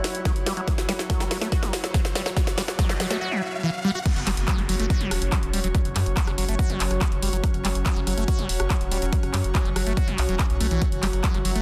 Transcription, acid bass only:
0.25 0.32 F#3 medium
0.46 0.53 G3 medium
0.57 0.61 F#3 medium
0.68 0.72 F#3 medium
0.89 0.93 G3 loud
1.10 1.22 F#3 medium
1.20 1.24 G3 medium
1.31 1.38 F#3 medium
1.42 1.48 A3 medium
1.52 1.64 F#4 medium
1.63 1.73 F#3 medium
1.94 2.01 F#3 medium
2.15 2.22 G3 medium
2.26 2.30 F#3 medium
2.37 2.41 F#3 medium
2.58 2.62 G3 loud
2.79 2.91 F#3 medium
2.89 2.93 G3 medium
3.00 3.07 F#3 medium
3.10 3.17 A3 medium
3.21 3.33 F#4 medium
3.32 3.42 F#3 medium
3.63 3.70 E3 medium
3.84 3.91 G3 loud
3.95 3.99 F#4 medium
4.06 4.10 F#3 medium
4.27 4.31 G3 loud
4.48 4.60 F#3 medium
4.58 4.62 G3 medium
4.69 4.76 F#3 medium
4.80 4.86 A3 medium
4.90 5.02 F#4 medium
5.01 5.11 F#3 medium
5.32 5.39 F#3 medium
5.53 5.60 G3 medium
5.64 5.68 F#3 medium
5.75 5.79 F#3 medium
5.96 6.00 G3 loud
6.17 6.29 F#3 medium
6.27 6.31 G3 medium
6.38 6.45 F#3 medium
6.49 6.55 A3 medium
6.59 6.71 F#4 medium
6.70 6.80 F#3 medium
7.01 7.08 F#3 medium
7.22 7.29 G3 medium
7.33 7.37 F#3 medium
7.44 7.48 F#3 medium
7.65 7.69 G3 loud
7.86 7.98 F#3 medium
7.96 8.00 G3 medium
8.07 8.14 F#3 medium
8.18 8.24 A3 medium
8.28 8.40 F#4 medium
8.39 8.49 F#3 medium
8.70 8.77 F#3 medium
8.92 8.98 G3 medium
9.02 9.06 F#3 medium
9.13 9.17 F#3 medium
9.34 9.38 G3 loud
9.55 9.67 F#3 medium
9.65 9.69 G3 medium
9.76 9.83 F#3 medium
9.87 9.93 A3 medium
9.97 10.09 F#4 medium
10.08 10.18 F#3 medium
10.29 10.36 F#3 medium
10.39 10.46 F#4 medium
10.60 10.67 A3 medium
10.71 10.81 E3 medium
10.82 10.86 F#3 medium
11.03 11.07 G3 loud
11.24 11.36 F#3 medium
11.34 11.38 G3 medium
11.45 11.52 F#3 medium
11.56 11.61 A3 medium

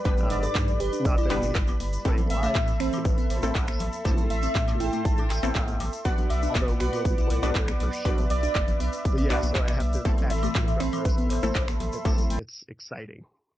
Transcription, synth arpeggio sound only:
0.05 0.14 B4 loud
0.18 0.27 D4 medium
0.30 0.39 D4 medium
0.43 0.52 A4 medium
0.55 0.64 D4 medium
0.68 0.77 D4 medium
0.80 0.89 G4 loud
0.93 1.02 D4 medium
1.05 1.14 D4 medium
1.18 1.96 E4 medium
2.05 2.14 C4 loud
2.18 2.27 E3 medium
2.30 2.39 E3 medium
2.43 2.52 A3 loud
2.68 2.77 E3 medium
2.80 2.89 C4 loud
2.93 3.02 E3 medium
3.18 3.95 B3 medium
4.05 4.14 E4 loud
4.18 4.27 A3 medium
4.30 4.39 A3 medium
4.43 4.52 C4 medium
4.55 4.64 A3 medium
4.68 4.77 A3 medium
4.80 4.89 E4 loud
4.93 5.02 A3 medium
5.05 5.14 A3 medium
5.18 5.95 D4 loud
6.05 6.14 F#4 loud
6.18 6.27 B3 medium
6.30 6.39 B3 medium
6.43 6.52 D4 loud
6.55 6.64 B3 medium
6.68 6.77 B3 medium
6.80 6.89 F#4 loud
6.93 7.02 B3 medium
7.18 7.95 E4 medium
8.05 8.14 F#4 loud
8.18 8.27 B3 medium
8.30 8.39 B3 medium
8.43 8.52 D4 loud
8.55 8.64 B3 medium
8.68 8.77 B3 medium
8.80 8.89 B3 loud
8.93 9.02 B3 medium
9.05 9.14 B3 medium
9.18 9.96 B3 medium
10.05 10.14 C4 loud
10.18 10.27 E3 medium
10.30 10.39 E3 medium
10.43 10.52 A3 medium
10.55 10.64 E3 medium
10.68 10.77 E3 medium
10.80 10.89 C4 loud
10.93 11.02 E3 medium
11.05 11.14 E3 medium
11.18 11.95 B3 loud
12.05 12.14 E4 loud
12.18 12.27 A3 medium
12.30 12.39 A3 medium

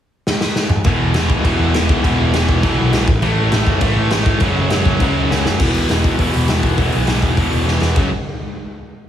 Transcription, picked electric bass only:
0.85 0.99 E1 loud
1.00 1.14 E1 medium
1.16 1.29 E1 medium
1.30 1.44 D2 medium
1.45 1.59 E1 loud
1.59 1.74 E2 medium
1.74 1.89 E1 medium
1.89 2.04 D2 medium
2.05 2.19 E1 loud
2.19 2.33 E1 medium
2.34 2.48 E1 medium
2.49 2.63 E1 loud
2.64 2.78 B1 medium
2.79 2.93 B1 medium
2.94 3.07 B1 medium
3.08 3.22 A1 medium
3.23 3.37 A1 loud
3.37 3.51 A1 medium
3.52 3.66 A1 loud
3.67 3.81 F#1 loud
3.82 3.96 A1 loud
3.96 4.11 A2 medium
4.11 4.25 A1 medium
4.26 4.40 G#1 medium
4.41 4.55 F#1 medium
4.56 4.70 F#1 medium
4.71 4.85 F#1 medium
4.85 5.00 F#1 loud
5.00 5.15 C#2 loud
5.16 5.30 C#2 medium
5.30 5.44 C#2 medium
5.45 5.59 F#1 medium
5.60 5.71 E1 medium
5.75 5.85 D2 medium
5.90 6.00 E1 loud
6.04 6.15 D2 medium
6.19 6.29 E1 medium
6.34 6.44 E1 medium
6.49 6.59 E1 medium
6.64 6.74 E1 medium
6.78 6.88 E1 loud
6.93 7.03 B1 medium
7.08 7.18 B1 medium
7.23 7.33 E1 loud
7.37 7.48 E1 medium
7.52 7.62 E1 medium
7.67 7.77 E1 medium
7.81 7.92 E2 medium
7.96 8.10 F#1 medium

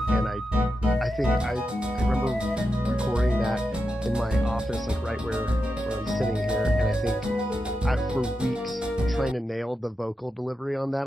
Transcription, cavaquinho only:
0.07 0.18 A4 medium
0.07 0.18 B4 loud
0.07 0.18 D#5 loud
0.52 0.62 A4 medium
0.52 0.62 B4 loud
0.52 0.62 D#5 loud
0.82 0.92 A4 medium
0.82 0.92 B4 medium
0.82 0.92 D#5 medium
1.24 1.34 A4 medium
1.24 1.34 B4 medium
1.24 1.34 D#5 medium
1.40 1.54 E4 soft
1.40 1.54 G#4 soft
1.40 1.54 B4 soft
1.40 1.54 D#5 soft
1.55 1.68 G#4 medium
1.55 1.69 B4 medium
1.55 1.68 D#5 medium
1.69 muted cavaquinho stroke soft
1.82 1.97 G#4 medium
1.82 1.97 B4 medium
1.82 1.96 D#5 medium
1.99 2.12 E4 soft
1.99 2.13 G#4 medium
1.99 2.13 B4 soft
1.99 2.13 D#5 medium
2.14 2.27 G#4 medium
2.14 2.27 B4 medium
2.14 2.27 D#5 medium
2.28 muted cavaquinho stroke soft
2.40 2.55 G#4 soft
2.40 2.55 B4 medium
2.40 2.54 D#5 medium
2.56 2.70 E4 soft
2.56 2.70 G#4 soft
2.56 2.71 B4 medium
2.56 2.71 D#5 medium
2.72 3.00 G#4 medium
2.72 2.98 B4 medium
2.72 2.97 D#5 medium
2.98 3.28 G#4 soft
2.98 3.28 B4 medium
2.98 3.27 D#5 medium
3.30 3.43 G#4 medium
3.30 3.43 B4 medium
3.30 3.43 D#5 medium
3.43 3.57 E4 soft
3.43 3.57 G#4 soft
3.43 3.56 B4 soft
3.43 3.54 D#5 medium
3.55 3.72 G#4 medium
3.55 3.71 B4 medium
3.55 3.70 D#5 medium
3.72 3.86 A#4 medium
3.72 3.87 C#5 soft
3.72 3.87 E5 soft
3.72 3.87 G#5 medium
3.88 4.01 C#5 medium
3.88 4.01 E5 medium
3.88 4.01 G#5 medium
4.01 muted cavaquinho stroke soft
4.14 4.30 C#5 soft
4.14 4.30 E5 medium
4.14 4.29 G#5 medium
4.31 4.45 A#4 soft
4.31 4.45 C#5 medium
4.31 4.45 E5 medium
4.31 4.45 G#5 medium
4.46 4.59 C#5 medium
4.46 4.59 E5 medium
4.46 4.59 G#5 medium
4.60 muted cavaquinho stroke soft
4.73 4.89 C#5 medium
4.73 4.88 E5 medium
4.73 4.87 G#5 medium
4.90 5.03 D#4 soft
4.90 5.04 G4 soft
4.90 5.04 C#5 soft
4.90 5.04 D#5 medium
5.05 5.33 G4 medium
5.05 5.32 C#5 medium
5.05 5.30 D#5 medium
5.32 5.61 G4 medium
5.32 5.61 C#5 medium
5.32 5.60 D#5 medium
5.63 5.76 G4 medium
5.63 5.77 C#5 medium
5.63 5.76 D#5 medium
5.77 5.90 D#4 soft
5.77 5.91 G4 medium
5.77 5.90 C#5 medium
5.77 5.88 D#5 medium
5.90 6.05 G4 medium
5.90 6.05 C#5 medium
5.90 6.04 D#5 medium
6.06 6.20 D#4 soft
6.06 6.20 G#4 soft
6.06 6.20 B4 soft
6.06 6.20 F#5 medium
6.21 6.34 G#4 medium
6.21 6.34 B4 medium
6.21 6.34 F#5 medium
6.35 muted cavaquinho stroke soft
6.48 6.64 G#4 medium
6.48 6.63 B4 medium
6.48 6.62 F#5 medium
6.65 6.78 D#4 medium
6.65 6.78 G#4 soft
6.65 6.79 B4 soft
6.65 6.78 F#5 soft
6.79 6.92 G#4 soft
6.79 6.92 B4 medium
6.79 6.93 F#5 medium
6.92 muted cavaquinho stroke soft
7.05 7.21 G#4 medium
7.05 7.21 B4 medium
7.05 7.20 F#5 medium
7.23 7.36 D#4 soft
7.23 7.36 G#4 medium
7.23 7.37 B4 medium
7.23 7.37 F#5 medium
7.38 7.66 G#4 medium
7.38 7.65 B4 medium
7.38 7.63 F#5 medium
7.65 7.95 G#4 medium
7.65 7.94 B4 medium
7.65 7.94 F#5 medium
7.97 8.10 G#4 medium
7.97 8.10 B4 medium
7.97 8.10 F#5 medium
8.10 8.23 D#4 soft
8.10 8.24 G#4 soft
8.10 8.24 B4 medium
8.10 8.22 F#5 medium
8.24 8.39 G#4 medium
8.24 8.38 B4 medium
8.24 8.38 F#5 medium
8.40 8.53 G4 soft
8.40 8.54 A#4 soft
8.40 8.54 D5 soft
8.40 8.54 F5 medium
8.56 8.68 A#4 medium
8.56 8.69 D5 medium
8.56 8.68 F5 medium
8.69 muted cavaquinho stroke soft
8.81 8.97 A#4 soft
8.81 8.96 D5 medium
8.81 8.96 F5 medium
8.98 9.11 G4 medium
8.98 9.12 A#4 medium
8.98 9.12 D5 soft
8.98 9.12 F5 medium
9.13 9.26 A#4 medium
9.13 9.26 D5 medium
9.13 9.26 F5 medium
9.27 muted cavaquinho stroke soft

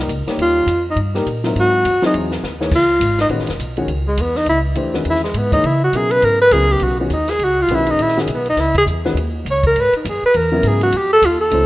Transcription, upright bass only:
0.08 0.25 C#2 medium
0.27 muted upright bass stroke soft
0.38 0.66 D#2 medium
0.66 0.95 F2 loud
0.96 1.25 G2 medium
1.26 1.54 A#2 medium
1.55 1.84 G#2 medium
1.85 2.01 F#2 loud
2.03 muted upright bass stroke soft
2.14 2.43 E2 medium
2.43 2.71 D#2 medium
2.71 2.99 C#2 medium
3.00 3.29 G#1 medium
3.30 3.39 A#1 medium
3.39 3.49 G#1 medium
3.49 3.58 E1 medium
3.59 3.86 B1 medium
3.87 4.16 C#2 medium
4.17 4.45 E2 medium
4.46 4.75 C#2 medium
4.75 5.04 D#2 medium
5.05 5.33 E2 medium
5.34 5.63 G#2 medium
5.64 5.92 C#3 medium
5.92 6.22 B2 medium
6.22 6.50 G#2 medium
6.51 6.80 C#2 loud
6.80 7.09 B1 medium
7.10 7.38 D#2 medium
7.38 7.68 C#2 medium
7.68 7.97 B1 medium
7.98 8.26 A#1 medium
8.26 8.56 B1 medium
8.56 8.85 C#2 medium
8.86 9.13 E2 loud
9.14 9.44 D#2 loud
9.45 9.74 C#2 medium
9.75 9.91 G#2 medium
9.93 muted upright bass stroke soft
10.05 10.21 F#2 loud
10.23 muted upright bass stroke soft
10.35 10.62 E2 loud
10.63 10.92 G#2 medium
10.93 11.21 F2 medium
11.22 11.50 D#2 loud
11.52 11.65 C#2 medium

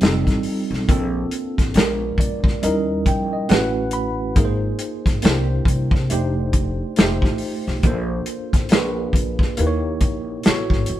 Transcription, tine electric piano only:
0.01 0.88 G3 medium
0.01 0.88 C4 medium
0.01 0.89 D#4 medium
0.01 0.89 F4 medium
0.01 0.90 A4 medium
0.88 1.75 A#3 medium
0.88 1.76 C4 medium
0.88 1.75 D4 medium
0.88 1.76 F4 medium
0.88 1.77 A4 medium
1.75 2.62 G#3 medium
1.75 2.62 B3 medium
1.75 2.63 D4 medium
1.75 2.63 F4 medium
1.75 2.63 A#4 medium
2.20 2.60 D5 medium
2.62 3.49 G3 medium
2.62 3.48 C#4 medium
2.62 3.50 D#4 medium
2.62 3.48 E4 medium
2.62 3.50 A#4 medium
2.62 3.03 D#5 medium
3.07 3.31 G5 medium
3.33 3.49 D#5 medium
3.49 4.36 A3 medium
3.49 4.36 C#4 medium
3.49 4.36 E4 medium
3.49 4.37 F#4 medium
3.49 4.37 B4 loud
3.49 3.90 F#5 medium
3.93 4.33 B5 medium
4.36 5.22 A#3 medium
4.36 5.23 D#4 medium
4.36 5.24 F4 medium
4.36 5.24 G#4 medium
4.36 4.45 A#4 medium
4.45 5.24 C5 medium
5.23 6.10 A#3 medium
5.23 6.09 D4 medium
5.23 5.32 D#4 medium
5.23 6.11 G4 medium
5.23 6.11 C5 medium
5.31 6.14 E4 medium
6.10 6.96 A3 medium
6.10 6.97 D4 medium
6.10 6.97 D#4 medium
6.10 6.98 G4 medium
6.10 6.98 C5 medium
6.97 7.84 A3 medium
6.97 7.84 D#4 medium
6.97 7.84 F4 medium
6.97 7.85 G4 medium
6.97 7.86 C5 medium
7.84 8.70 A#3 medium
7.84 8.70 D4 medium
7.84 8.71 F4 medium
7.84 8.72 A4 medium
7.84 8.72 C5 medium
8.71 9.56 A#3 medium
8.71 9.58 D4 medium
8.71 9.59 F4 medium
8.71 9.59 G#4 medium
8.71 9.59 B4 medium
9.57 10.45 A#3 medium
9.57 10.45 D#4 medium
9.57 10.45 E4 medium
9.57 10.46 G4 medium
9.57 9.67 B4 medium
9.67 10.47 C#5 medium
10.46 11.00 B3 medium
10.46 11.00 E4 medium
10.46 11.00 F#4 medium
10.46 11.00 A4 medium
10.46 11.00 C#5 medium

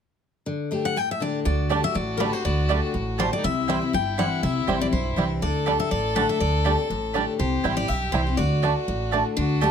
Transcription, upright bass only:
1.46 1.79 D2 medium
1.95 2.29 A1 medium
2.45 2.79 D2 medium
2.94 3.28 A1 medium
3.44 3.78 C2 medium
3.93 4.27 G1 medium
4.43 4.60 C2 medium
4.68 4.89 A1 medium
4.92 5.13 B1 medium
5.17 5.38 C2 medium
5.42 5.76 D2 medium
5.91 6.25 A1 medium
6.40 6.74 D2 medium
6.90 7.24 A1 medium
7.39 7.56 C2 medium
7.64 7.85 A1 medium
7.89 8.10 B1 medium
8.13 8.34 C2 medium
8.38 8.72 D2 medium
8.88 9.21 A1 medium
9.37 9.71 D2 medium

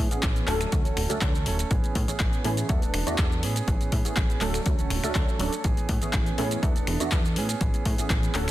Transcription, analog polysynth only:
0.11 0.45 E3 medium
0.11 0.45 A3 medium
0.11 0.45 B3 medium
0.11 0.45 C#4 medium
0.11 0.45 G#4 medium
0.47 0.69 F#3 medium
0.47 0.69 A3 medium
0.47 0.69 C#4 medium
0.47 0.70 D4 medium
0.47 0.70 A4 loud
0.72 1.07 D3 medium
0.72 1.07 F#3 medium
0.72 1.07 A3 medium
0.72 1.07 C#4 medium
0.72 1.07 F#4 medium
1.09 1.18 F#3 medium
1.09 1.19 A3 medium
1.09 1.19 C#4 medium
1.09 1.19 D4 medium
1.09 1.19 A4 loud
1.21 1.34 F#3 medium
1.21 1.34 A3 medium
1.21 1.34 C#4 medium
1.21 1.34 D4 medium
2.08 2.41 E3 medium
2.08 2.42 A3 medium
2.08 2.42 B3 medium
2.08 2.42 C#4 medium
2.08 2.42 G#4 medium
2.44 2.66 E3 loud
2.44 2.66 A3 medium
2.44 2.66 B3 medium
2.44 2.67 C#4 medium
2.44 2.67 G#4 loud
2.69 3.03 E3 medium
2.69 3.03 A3 medium
2.69 3.04 B3 medium
2.69 3.04 D4 medium
2.69 3.04 E4 medium
3.06 3.15 E3 medium
3.06 3.16 A3 medium
3.06 3.16 B3 medium
3.06 3.16 D4 medium
3.06 3.16 F#4 loud
3.18 3.31 E3 medium
3.18 3.31 A3 medium
3.18 3.31 B3 medium
4.05 4.38 E3 medium
4.05 4.39 A3 medium
4.05 4.39 B3 medium
4.05 4.39 C#4 medium
4.05 4.39 G#4 medium
4.41 4.63 F#3 medium
4.41 4.63 A3 medium
4.41 4.63 C#4 medium
4.41 4.63 D4 medium
4.41 4.63 A4 loud
4.66 5.01 D3 medium
4.66 5.00 F#3 medium
4.66 5.00 A3 medium
4.66 5.01 C#4 medium
4.66 5.01 F#4 medium
5.04 5.12 F#3 medium
5.04 5.13 A3 medium
5.04 5.13 C#4 medium
5.04 5.13 D4 medium
5.04 5.13 A4 loud
5.16 5.28 F#3 medium
5.16 5.28 A3 medium
5.16 5.28 C#4 medium
5.16 5.28 D4 medium
5.40 5.53 F#3 medium
5.40 5.53 A3 medium
5.40 5.53 C#4 medium
5.40 5.53 D4 medium
5.40 5.53 A4 loud
6.02 6.35 E3 medium
6.02 6.35 A3 medium
6.02 6.35 B3 medium
6.02 6.36 C#4 medium
6.02 6.36 G#4 medium
6.38 6.60 E3 medium
6.38 6.60 A3 medium
6.38 6.60 B3 medium
6.38 6.60 C#4 medium
6.38 6.60 G#4 loud
6.62 6.97 E3 medium
6.62 6.97 A3 medium
6.62 6.97 B3 medium
6.62 6.97 D4 medium
6.62 6.97 E4 medium
7.00 7.09 E3 medium
7.00 7.09 A3 medium
7.00 7.09 B3 medium
7.00 7.09 D4 medium
7.00 7.09 F#4 loud
7.99 8.32 E3 medium
7.99 8.32 A3 medium
7.99 8.32 B3 medium
7.99 8.32 C#4 medium
7.99 8.32 G#4 medium
8.35 8.51 F#3 loud
8.35 8.51 A3 medium
8.35 8.51 C#4 medium
8.35 8.51 D4 medium
8.35 8.51 A4 loud

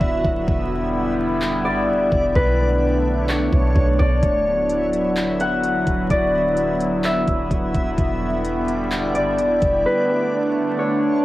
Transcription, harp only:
0.00 0.45 D5 loud
0.00 1.27 E5 medium
1.65 3.35 D5 medium
2.36 4.41 B4 loud
3.29 4.05 C#5 medium
3.99 5.84 D5 medium
5.41 7.01 F#5 medium
6.10 7.95 D5 loud
7.05 8.77 E5 medium
9.15 10.85 D5 medium
9.86 11.24 B4 loud
10.79 11.24 C#5 medium

